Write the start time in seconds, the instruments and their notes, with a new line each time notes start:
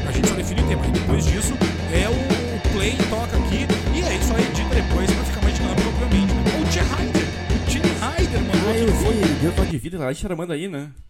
0.04 picked electric bass F1
0.15 kick
0.22 picked electric bass F1, snare, crash
0.40 picked electric bass F1
0.58 picked electric bass D#2, kick, crash
0.75 picked electric bass C2
0.84 kick
0.92 picked electric bass F1, snare
1.09 picked electric bass D#2, floor tom
1.27 picked electric bass F1, kick, crash
1.43 picked electric bass F1, kick, crash
1.61 picked electric bass F1, snare, crash
1.78 picked electric bass F1, crash
1.95 picked electric bass F1, kick, crash
2.12 picked electric bass F1, kick, crash
2.29 picked electric bass F1, snare, crash
2.48 crash
2.64 picked electric bass F1, kick, crash
2.82 picked electric bass F1, kick, crash
2.98 picked electric bass F1, snare, crash
3.16 picked electric bass F1, crash
3.34 picked electric bass C2, kick, crash
3.52 picked electric bass F1, kick, crash
3.69 picked electric bass F1, snare, crash
3.86 picked electric bass C2, kick, crash
4.03 picked electric bass C2, crash
4.21 picked electric bass C2, kick, crash
4.37 picked electric bass C2, snare, crash
4.54 picked electric bass C2, crash
4.73 picked electric bass C2, kick, crash
4.91 picked electric bass C2, kick, crash
5.07 picked electric bass C2, snare, crash
5.26 crash
5.42 picked electric bass C2, kick, crash
5.60 picked electric bass C2, kick, crash
5.75 picked electric bass C2, snare, crash
5.93 picked electric bass C2, crash
6.11 picked electric bass G2, kick, crash
6.29 picked electric bass C2, kick, crash
6.45 picked electric bass C2, snare, crash
6.62 picked electric bass E2, snare
6.80 picked electric bass F1, kick, crash
6.97 picked electric bass F1, kick, crash
7.14 picked electric bass F1, snare, crash
7.32 picked electric bass F1, crash
7.49 picked electric bass F1, kick, crash
7.66 picked electric bass F1, kick, crash
7.83 picked electric bass F1, snare, crash
8.01 crash
8.18 picked electric bass F1, kick, crash
8.36 picked electric bass F1, kick, crash
8.53 picked electric bass F1, snare, crash
8.70 picked electric bass F1, crash
8.87 picked electric bass C2, kick, crash
9.05 picked electric bass F1, kick, crash
9.22 picked electric bass F1, snare, crash
9.40 picked electric bass F1, crash
9.57 picked electric bass F1, kick, crash